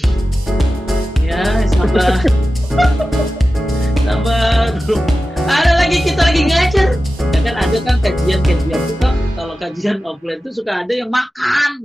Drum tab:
CC |----------------|----------------|----------------|----------------|
HH |xxoxxxoxxxoxx-ox|xxoxxxoxxxoxx-ox|xxoxxxoxxxoxx-ox|xxoxxxoxxxoxxxox|
SH |xxxxx-xxxxxxxxxx|xxxxx-xxxxxxxxxx|xxxxx-xxxxxxxxxx|xxxxxxxxxxxxxxxx|
SD |----o-------o---|----o-o-----o---|----o-------o---|----o-o-----o---|
BD |o---o---o---o---|o---o---o---o---|o---o---o---o---|o---o---o---o---|

CC |x---------------|
HH |----------------|
SH |----------------|
SD |----------------|
BD |o---------------|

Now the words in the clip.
Ya sabar. sabar. Ada lagi kita lagi ngajar. Nah kan ada kan kajian-kajian tuh kan kalau kajian offline tuh suka ada yang makan,